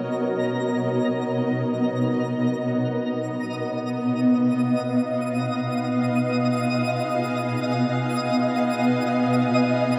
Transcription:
Already playing: ambient pad B3 F#4 A#4 C#5 D#5, synth texture A#4 A#5
2.94 synth texture D#5 D#6
3.55 ambient pad B4 F5
5.46 ambient pad G#5

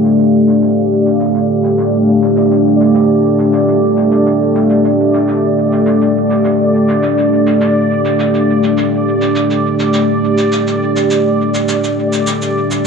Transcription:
Already playing: ambient pad A3 D4 G4 C5 F5, synth texture D5
0.04 shaker
0.19 shaker
0.48 shaker
0.62 shaker
1.06 shaker
1.20 shaker
1.35 shaker
1.64 shaker
1.78 shaker
2.22 shaker
2.37 shaker
2.51 shaker
2.80 shaker
2.95 shaker
3.39 shaker
3.53 shaker
3.68 shaker
3.97 shaker
4.11 shaker
4.26 shaker
4.55 shaker
4.70 shaker
4.85 shaker
5.14 shaker
5.28 shaker
5.72 shaker
5.86 shaker
6.01 shaker
6.30 shaker
6.45 shaker
6.89 shaker
7.03 shaker
7.18 shaker
7.47 shaker
7.61 shaker
8.05 shaker
8.19 shaker
8.34 shaker
8.63 shaker
8.78 shaker
9.21 shaker
9.36 shaker
9.51 shaker
9.80 shaker
9.94 shaker
10.38 shaker
10.52 shaker
10.67 shaker
10.96 shaker
11.10 shaker
11.54 shaker
11.69 shaker
11.84 shaker
12.13 shaker
12.27 shaker
12.42 shaker
12.71 shaker

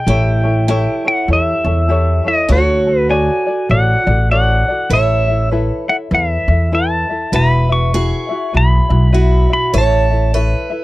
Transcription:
Already playing: pedal steel guitar G5
0.07 upright bass A1, ukulele E4 G4 A4 C#5, steel-string acoustic guitar E4
0.43 ukulele E4 A4 C#5
0.68 steel-string acoustic guitar E4, ukulele E4 G4 A4 C#5
1.05 ukulele E4 A4 C#5, pedal steel guitar F#5
1.28 upright bass E2, ukulele E4 G4 A4 C#5
1.33 pedal steel guitar E5
1.64 upright bass E2, ukulele E4 A4 C#5
1.89 ukulele E4 G4 A4 C#5
2.24 ukulele E4 A4 C#5, pedal steel guitar D#5
2.49 upright bass D2, steel-string acoustic guitar F#4, ukulele F#4 A4 C#5, pedal steel guitar C#5
2.87 ukulele F#4 A4
2.99 pedal steel guitar B4
3.09 ukulele F#4 A4 C#5 D5, pedal steel guitar G#5
3.47 ukulele F#4 A4 D5
3.69 upright bass A1, ukulele F#4 A4 C#5 D5, pedal steel guitar F#5
4.07 upright bass A1, steel-string acoustic guitar E4, ukulele F#4 A4 D5
4.31 ukulele F#4 A4 C#5 D5, pedal steel guitar F#5
4.68 ukulele F#4 A4 D5
4.90 upright bass A1, ukulele E4 A4 B4 E5, steel-string acoustic guitar C#5, pedal steel guitar E5
5.28 ukulele E4 A4 E5
5.51 ukulele E4 A4 B4 E5
5.88 ukulele E4 A4 E5, pedal steel guitar F#5
6.11 upright bass E2, ukulele E4 A4 B4 E5, pedal steel guitar E5
6.48 upright bass E2, ukulele E4 A4 E5
6.72 ukulele E4 A4 B4 E5, pedal steel guitar A5
7.09 ukulele E4 A4 E5
7.32 upright bass E1, ukulele E4 F#4 B4 E5, steel-string acoustic guitar B4, pedal steel guitar B5
7.69 ukulele E4 F#4 E5, pedal steel guitar C#6
7.93 ukulele E4 F#4 B4 E5, steel-string acoustic guitar G#4
8.29 ukulele E4 F#4 E5
8.53 upright bass B1, ukulele E4 F#4 B4 E5
8.57 pedal steel guitar B5
8.89 upright bass B1, ukulele E4 F#4 E5
9.12 ukulele E4 F#4 B4 E5, steel-string acoustic guitar F#4
9.50 ukulele E4 F#4 E5, pedal steel guitar B5
9.73 upright bass A1, ukulele E4 A4 C#5 E5, steel-string acoustic guitar C#5
9.78 pedal steel guitar A5
10.10 ukulele E4 A4 E5
10.34 ukulele E4 A4 C#5 E5, steel-string acoustic guitar B4
10.70 ukulele E4 A4 E5

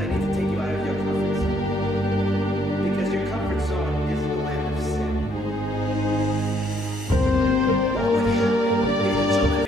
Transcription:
Already playing: double bass section G#1, cello section G#2, french horn section F4
0.10 double bass section G1, cello section G2, french horn section A#3 G4, viola section D4, violin section G4 A#4, taiko
1.41 taiko
3.57 cello section D2, double bass section D2, french horn section A3 F#4, violin section F#4 A4, cymbal swell
5.34 double bass section G#1, cello section G#2, french horn section C4 G#4, viola section D#4, violin section G#4 C5
7.10 double bass section G1, timpani G2, cello section G2, trombone section G3 A#3, woodwind section A#3 D4 G4 G5, french horn section C4, violin section A#4 C5 D5, viola section A#4, trumpet C5, flute section C5, taiko, impact
7.25 cello section G2, viola section A#4
7.40 double bass section G1, cello section G2, viola section A#4
7.68 double bass section G1, cello section G2, viola section A#4
7.97 double bass section G1, cello section G2, french horn section A#3, viola section A#4, flute section A#4, trumpet A#4, violin section A#4
8.12 cello section G2, viola section A#4
8.25 double bass section G1, cello section G2, viola section A#4
8.40 cello section G2, viola section A#4
8.69 cello section G2, viola section A#4
8.83 double bass section G1, cello section G2, french horn section D4, viola section A#4, flute section D5, violin section D5, trumpet D5
8.99 cello section G2, viola section A#4
9.13 double bass section G1, cello section G2, viola section A#4
9.28 cello section G2, viola section A#4
9.43 double bass section G1, cello section G2, viola section A#4, taiko
9.57 cello section G2, viola section A#4

